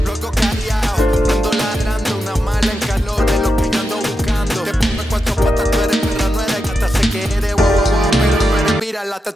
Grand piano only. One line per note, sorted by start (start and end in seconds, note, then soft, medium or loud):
0.00 0.93 A3 medium
0.00 0.94 D#4 medium
0.00 0.94 F4 medium
0.00 0.94 G4 medium
0.00 0.94 D5 medium
0.97 3.13 A3 medium
0.97 3.14 D4 medium
0.97 3.14 F4 medium
0.97 3.15 C5 medium
3.17 5.34 A#3 medium
3.17 5.34 D#4 medium
3.17 5.34 G4 medium
3.17 5.35 C5 medium
5.37 7.53 A#3 medium
5.37 7.54 D#4 medium
5.37 7.54 G4 medium
5.37 5.47 D5 medium
5.46 7.58 D#5 medium
7.58 8.56 A3 medium
7.58 8.56 D#4 medium
7.58 8.57 F4 medium
7.58 8.57 G4 medium
7.58 8.57 D5 loud